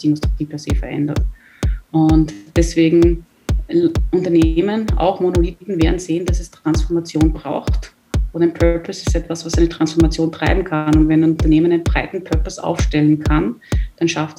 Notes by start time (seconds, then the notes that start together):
0.23 kick
0.70 kick
1.16 kick
1.63 kick
2.09 kick
2.56 kick
3.02 kick
3.49 kick
3.95 kick
4.42 kick
4.88 kick
5.35 kick
5.81 kick
6.28 kick
6.74 kick
7.21 kick
7.67 kick
8.14 kick
8.60 kick
9.07 kick
9.53 kick
10.00 kick
10.46 kick
10.93 kick
11.39 kick
11.86 kick
12.33 kick
12.79 kick
13.26 kick
13.72 kick